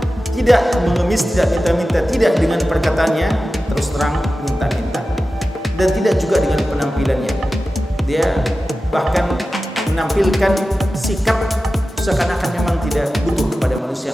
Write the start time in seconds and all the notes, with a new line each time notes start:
Already playing: E4 A4 E5 A5
0.02 kick
0.16 A1 A3
0.26 C2, closed hi-hat
0.40 G1
0.49 A3, kick
0.72 A1 A3, closed hi-hat, high woodblock
0.86 A1, mid tom
0.96 kick
1.10 A1 A3
1.19 closed hi-hat, mid tom, low bongo
1.33 A1 A3
1.43 kick
1.57 A1, high woodblock
1.66 A1 E3, kick, closed hi-hat, mid tom
1.80 G3
1.90 C4, kick
2.04 A1
2.13 G1, closed hi-hat
2.27 C4
2.37 kick
2.50 A3 G5, high woodblock
2.60 A1, closed hi-hat
2.74 A1
2.83 A3, kick, snare
2.97 A1
3.07 A3, closed hi-hat, high bongo, low bongo
3.21 A1
3.30 kick, high woodblock
3.44 A3
3.54 A1, snare, closed hi-hat, high bongo
3.68 G1 A3
3.77 kick, snare
3.91 A1, high bongo
4.01 C2 A3, closed hi-hat
4.14 G1, high woodblock
4.21 A3 D5, kick
4.47 A1, closed hi-hat
4.61 A1 A3, mid tom
4.71 kick, snare
4.85 A1 A3
4.94 closed hi-hat, mid tom, high bongo, low bongo, high woodblock
5.08 A1
5.18 A3, kick, high bongo
5.32 A1
5.41 A1 A3, kick, snare, closed hi-hat
5.55 high bongo
5.65 kick, snare
5.78 A1 A3, high woodblock
5.88 G1, closed hi-hat
6.02 A3
6.12 kick
6.35 A1 A3, closed hi-hat
6.49 A1
6.58 A3, kick, snare, high woodblock
6.72 A1
6.82 closed hi-hat, high bongo, low bongo
6.96 A1 A3
7.05 kick
7.19 A3
7.29 A1, snare, closed hi-hat, high bongo
7.43 G1, high woodblock
7.52 A3, kick, snare
7.66 A1, high bongo
7.76 C2 A3, closed hi-hat
7.89 G1
7.99 kick
8.13 A3
8.22 A1, closed hi-hat, high woodblock
8.36 A1 A3, mid tom
8.46 kick, snare
8.60 A1
8.69 A3, closed hi-hat, mid tom, high bongo, low bongo
8.83 A1
8.93 A3, high bongo
9.07 A1, high woodblock
9.16 A1, snare, closed hi-hat, low bongo
9.30 A1 C4, high bongo, low bongo
9.40 snare
9.54 G3, clap
9.63 closed hi-hat
9.77 A3, clap
9.87 A3, kick, cabasa
10.01 cabasa, high woodblock
10.10 A1, closed hi-hat, high bongo, cabasa
10.24 A1 A3, closed hi-hat, cabasa
10.34 kick, snare, cabasa
10.47 A1 A3, cabasa
10.57 closed hi-hat, low bongo, cabasa
10.71 A1, cabasa
10.80 A3, kick, cabasa, high woodblock
10.94 mid tom, cabasa
11.04 A1 A3, closed hi-hat, cabasa
11.17 G1, cabasa
11.27 kick, snare, cabasa
11.41 A1 A3, high bongo, cabasa
11.51 C2, closed hi-hat, cabasa
11.65 G1 A3, closed hi-hat, cabasa, high woodblock
11.74 kick, cabasa
11.88 cabasa
11.98 A1 A3 G4, closed hi-hat, high bongo, cabasa
12.11 A1 G4, closed hi-hat, mid tom, cabasa
12.20 A3, kick, snare, cabasa
12.35 A1, cabasa
12.44 closed hi-hat, mid tom, low bongo, cabasa, high woodblock
12.58 A1 A3, cabasa
12.68 kick, cabasa
12.82 A1 A3, cabasa
12.91 A1, closed hi-hat, high bongo, cabasa
13.06 cabasa
13.15 A3, kick, snare, cabasa
13.29 A1, cabasa, high woodblock
13.38 G1 A3, closed hi-hat, cabasa
13.52 closed hi-hat, high bongo, cabasa
13.62 kick, cabasa
13.75 cabasa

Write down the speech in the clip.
tidak mengemis, tidak minta-minta, tidak dengan perkataannya, terus terang minta-minta, dan tidak juga dengan penampilannya. Dia bahkan menampilkan sikap seakan-akan memang tidak butuh kepada manusia